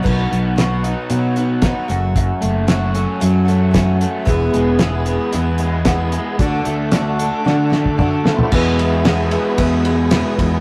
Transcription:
0.02 fingered electric bass B1, twelve-string acoustic guitar B2 F#3 B3 D#4 F#4, kick, crash
0.31 fingered electric bass B1, overdriven electric guitar B3, closed hi-hat
0.56 twelve-string acoustic guitar F#3 B3 D#4 F#4, snare, closed hi-hat
0.84 twelve-string acoustic guitar B3 D#4 F#4, closed hi-hat
1.10 fingered electric bass B2, twelve-string acoustic guitar F#3 B3 D#4 F#4, closed hi-hat
1.36 twelve-string acoustic guitar B3 D#4 F#4, closed hi-hat
1.61 twelve-string acoustic guitar F#3 B3 D#4 F#4, kick, snare, closed hi-hat
1.88 fingered electric bass F#1, twelve-string acoustic guitar F#2 C#3 F#3 A3 C#4 F#4, closed hi-hat
2.16 overdriven electric guitar F#2, kick, closed hi-hat
2.41 fingered electric bass F#1, overdriven electric guitar A3, closed hi-hat
2.67 twelve-string acoustic guitar F#3 A3 C#4 F#4, snare, closed hi-hat
2.94 twelve-string acoustic guitar F#3 A3 C#4 F#4, closed hi-hat
3.20 fingered electric bass F#2, twelve-string acoustic guitar F#3 A3 C#4 F#4, closed hi-hat
3.45 twelve-string acoustic guitar F#3 A3 C#4 F#4, closed hi-hat
3.71 twelve-string acoustic guitar F#3 A3 C#4 F#4, kick, snare, closed hi-hat
4.01 overdriven electric guitar A3, closed hi-hat
4.25 fingered electric bass E1, twelve-string acoustic guitar E2 B2 E3 G#3 B3 G#4, tonewheel organ B3 E4 G#4, grand piano G#4 B4 E5, kick, closed hi-hat
4.53 fingered electric bass E1, overdriven electric guitar G#3, closed hi-hat
4.79 twelve-string acoustic guitar E3 G#3 B3 G#4, grand piano G#4 B4 E5, snare, closed hi-hat
5.05 twelve-string acoustic guitar E3 G#3 B3 G#4, closed hi-hat
5.32 fingered electric bass E2, twelve-string acoustic guitar E3 G#3 B3 G#4, grand piano G#4 B4 E5, closed hi-hat
5.58 twelve-string acoustic guitar B3 G#4, closed hi-hat
5.62 twelve-string acoustic guitar E3 G#3
5.85 twelve-string acoustic guitar E3 G#3, overdriven electric guitar B3, grand piano G#4 B4 F#5, kick, snare, closed hi-hat
5.89 twelve-string acoustic guitar B3 G#4
6.12 overdriven electric guitar G#3, closed hi-hat
6.38 fingered electric bass D2, twelve-string acoustic guitar D3 A3 D4, tonewheel organ D4 F#4 A4, grand piano F#4 A4 D5, kick, closed hi-hat
6.42 twelve-string acoustic guitar F#4
6.65 fingered electric bass D2, overdriven electric guitar A3, closed hi-hat
6.91 twelve-string acoustic guitar D3 A3, overdriven electric guitar F#4, grand piano F#4 A4 D5, snare, closed hi-hat
6.95 twelve-string acoustic guitar D4 F#4
7.19 twelve-string acoustic guitar A3 D4 F#4, closed hi-hat
7.45 twelve-string acoustic guitar D3 A3 D4 F#4, fingered electric bass D3, grand piano F#4 A4 D5, snare
7.70 twelve-string acoustic guitar A3 D4 F#4, snare
7.86 kick
7.98 twelve-string acoustic guitar D3 A3 D4 F#4, grand piano F#4 A4 D5, kick, mid tom
8.22 tonewheel organ A3 B3, overdriven electric guitar A3, snare
8.27 tonewheel organ C4 D4
8.32 tonewheel organ E4 F4
8.39 tonewheel organ G4 A4, floor tom
8.43 tonewheel organ B4 C5
8.50 twelve-string acoustic guitar E2 B2 E3 G#3 G#4, fingered electric bass E2, tonewheel organ B3 E4 G#4 D5, grand piano G#4 B4 E5, kick, crash
8.54 twelve-string acoustic guitar B3, overdriven electric guitar E4
8.77 twelve-string acoustic guitar E3 G#3 B3 G#4, ride
9.04 twelve-string acoustic guitar E2 B2 E3 G#3 B3 G#4, grand piano G#4 B4 E5, snare, ride
9.31 overdriven electric guitar E2 B2 E3 G#3 B3 E4, grand piano G#4 B4 E5, ride
9.57 fingered electric bass E2, twelve-string acoustic guitar E3 G#3 B3 G#4, grand piano G#4 B4 E5, kick, ride
9.84 twelve-string acoustic guitar E3 G#3 B3 G#4, ride
10.09 twelve-string acoustic guitar E2 B2 E3 G#3 B3 G#4, grand piano G#4 B4 E5, snare, ride
10.37 fingered electric bass E2, twelve-string acoustic guitar E3 G#3 B3 G#4, kick, ride

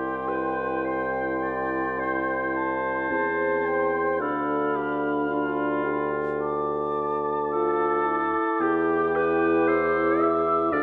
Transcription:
Already playing: bassoon C2, french horn E4, clarinet G4, oboe G5, flute C6
0.28 clarinet B4
0.85 clarinet C5, flute C6
1.42 clarinet D5
1.99 french horn E4, clarinet C5, oboe G5
2.56 oboe A5
3.11 bassoon E2, french horn C4, oboe A5, flute C6
3.65 oboe G5
4.20 bassoon D2, french horn D4, clarinet A4, oboe F5, flute B5
4.75 clarinet G4
5.29 french horn D4, clarinet F4
5.85 french horn G4
6.41 oboe A5, flute D6
7.49 french horn F4, clarinet A4, flute D6
8.05 french horn E4
8.60 bassoon E2, clarinet G4, oboe G5
9.16 clarinet B4
9.68 clarinet C5, oboe E5
10.20 clarinet E5
10.72 bassoon D2, french horn D4, clarinet D5, oboe F5

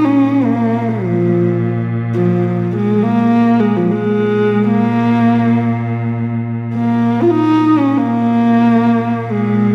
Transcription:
Already playing: cello A#2
0.04 horsehead fiddle C#4
0.45 horsehead fiddle A#3
0.89 horsehead fiddle F3
2.13 horsehead fiddle F3
2.76 horsehead fiddle G#3
3.03 horsehead fiddle A#3
3.60 horsehead fiddle G#3
3.77 horsehead fiddle F3
3.85 cello A#2
3.91 horsehead fiddle G#3
4.68 horsehead fiddle A#3
6.74 horsehead fiddle A#3
7.22 horsehead fiddle F4
7.30 horsehead fiddle D#4
7.78 horsehead fiddle C#4
7.97 cello A#2, horsehead fiddle A#3
9.32 horsehead fiddle G#3

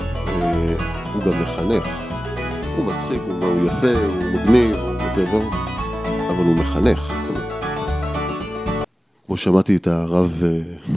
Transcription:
Already playing: five-string banjo C#4 E4
0.00 upright bass E1, steel-string acoustic guitar G#2, fiddle A4, five-string banjo A4, mandolin C#5
0.15 five-string banjo A3, fiddle B4, mandolin D5
0.26 steel-string acoustic guitar F#2, mandolin A3 E4 C#5 E5 A5, five-string banjo E4, fiddle C#5
0.41 five-string banjo E3, fiddle C#5, mandolin F5
0.52 upright bass E1, steel-string acoustic guitar E2, five-string banjo E4, fiddle B4, mandolin E5
0.67 five-string banjo E4, fiddle B4, mandolin D5
0.78 steel-string acoustic guitar E3 G#3 B3 E4, mandolin B3 E4 B4 C#5 G#5, five-string banjo B3, fiddle G#4
0.94 five-string banjo E4, fiddle F#4, mandolin A#4
1.05 upright bass B1, steel-string acoustic guitar B2, five-string banjo E4, fiddle G#4, mandolin B4
1.20 five-string banjo E4, fiddle G#4, mandolin C5
1.31 steel-string acoustic guitar E3 G#3 B3 E4, mandolin B3 E4 B4 C#5 G#5, five-string banjo B3, fiddle G#4
1.46 five-string banjo E4, fiddle B4, mandolin D5
1.58 upright bass E1, five-string banjo B3, fiddle B4, mandolin E5
1.73 five-string banjo E4, fiddle B4, mandolin D5
1.83 steel-string acoustic guitar E3 G#3 B3 E4, mandolin B3 E4 B4 C#5 G#5, five-string banjo E4, fiddle G#4
1.98 five-string banjo E4, fiddle G#4, mandolin C5
2.10 upright bass B1, steel-string acoustic guitar B2, five-string banjo E4, fiddle G#4, mandolin B4
2.25 five-string banjo B3, fiddle E4, mandolin G#4
2.36 steel-string acoustic guitar E3 G#3 B3 E4, mandolin B3 E4 F#4 B4 G#5, fiddle B3, five-string banjo E4
2.51 five-string banjo E3, fiddle E4, mandolin G#4
2.62 upright bass D2, steel-string acoustic guitar D3, five-string banjo D4, fiddle F#4, mandolin A4
2.88 steel-string acoustic guitar D3 A3 D4 F#4, mandolin A3 F#4 D5 A5, five-string banjo A3
3.04 five-string banjo D4
3.15 upright bass A1, steel-string acoustic guitar A2, five-string banjo F#4
3.30 five-string banjo A4
3.41 steel-string acoustic guitar D3 A3 D4 F#4, mandolin A3 F#4 D5 A5, five-string banjo A3
3.56 five-string banjo A4
3.67 upright bass D2, steel-string acoustic guitar D3, five-string banjo A3, fiddle D5, mandolin F#5
3.82 five-string banjo D4, fiddle E5, mandolin G#5
3.94 upright bass E2, steel-string acoustic guitar D3 A3 D4 F#4, mandolin A3 F#4 D5 F#5 A5, five-string banjo A3, fiddle D5
4.08 five-string banjo D4, steel-string acoustic guitar D4 F#4, fiddle E5, mandolin G#5
4.20 upright bass D2, steel-string acoustic guitar A2, five-string banjo F#4, fiddle F#5, mandolin A5
4.35 five-string banjo A4, fiddle E5, mandolin G#5
4.46 upright bass C#2, steel-string acoustic guitar D3 A3 D4 F#4, mandolin A3 F#4 D5 F#5 A5, five-string banjo F#4, fiddle D5
4.61 five-string banjo A4, fiddle C#5, mandolin E5
4.73 upright bass B1, steel-string acoustic guitar B2, five-string banjo B3, fiddle B4, mandolin D#5
4.87 five-string banjo F#4
4.99 steel-string acoustic guitar F#3 B3 D#4 F#4, mandolin B3 F#4 D#5 B5, five-string banjo A4
5.13 five-string banjo D#4, steel-string acoustic guitar D#4 F#4, fiddle E5, mandolin G#5
5.25 upright bass C#2, steel-string acoustic guitar F#2, five-string banjo B3, fiddle F#5, mandolin A5
5.40 five-string banjo D#4, fiddle G#5, mandolin B5
5.51 upright bass B1, steel-string acoustic guitar F#3 B3 D#4 F#4, mandolin B3 F#4 D#5 B5 C#6, five-string banjo B3, fiddle F#5
5.67 five-string banjo F#4, fiddle B5, mandolin D#6
5.78 upright bass A1, steel-string acoustic guitar A2, five-string banjo C#4, fiddle A5, mandolin C#6
5.93 five-string banjo E4
6.04 steel-string acoustic guitar E3 A3 C#4 E4, mandolin A3 E4 C#5 A5 B5, five-string banjo A3, fiddle E5
6.19 five-string banjo C#4, fiddle E5, mandolin A5
6.30 upright bass B1, steel-string acoustic guitar B2, five-string banjo E4
6.46 five-string banjo A4
6.56 upright bass C#2, steel-string acoustic guitar C#3, mandolin A3 E4 C#5 A5, five-string banjo A3
6.72 five-string banjo A4
6.83 upright bass D2, steel-string acoustic guitar D3, five-string banjo A3
6.98 five-string banjo D4
7.09 steel-string acoustic guitar D3 A3 D4 F#4, mandolin A3 F#4 D5 A5, five-string banjo A4
7.24 five-string banjo D4
7.35 upright bass A1, steel-string acoustic guitar A2, five-string banjo F#4, fiddle D5, mandolin F#5
7.50 five-string banjo A4, fiddle C#5, mandolin E5
7.61 steel-string acoustic guitar D3 A3 D4 F#4, mandolin A3 F#4 D5 G#5 A5, five-string banjo F#4, fiddle D5
7.76 five-string banjo A3, fiddle F#5, mandolin A5
7.87 upright bass D2, steel-string acoustic guitar D3, five-string banjo D4, fiddle D5, mandolin F#5
8.02 five-string banjo A3, fiddle C#5, mandolin E5
8.14 steel-string acoustic guitar D3 A3 D4 F#4, mandolin A3 F#4 D5 A5, five-string banjo F#4, fiddle A4
8.28 steel-string acoustic guitar D4 F#4, fiddle A4, five-string banjo A4, mandolin C#5
8.40 upright bass A1, steel-string acoustic guitar A2, five-string banjo D4, fiddle A4, mandolin D5
8.55 fiddle D4, mandolin F#4, five-string banjo F#4
8.66 upright bass G#1, steel-string acoustic guitar D3 A3 D4 F#4, mandolin A3 F#4 A4 D5 A5, fiddle F#4, five-string banjo A4
8.81 five-string banjo F#4, fiddle B4, mandolin D5

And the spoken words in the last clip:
אה, הוא גם מחנך. הוא מצחיק, הוא, יפה, הוא מגניב, הוא ווטאבר, אבל הוא מחנך, זאת אומרת. כמו שמעתי את הרב אה,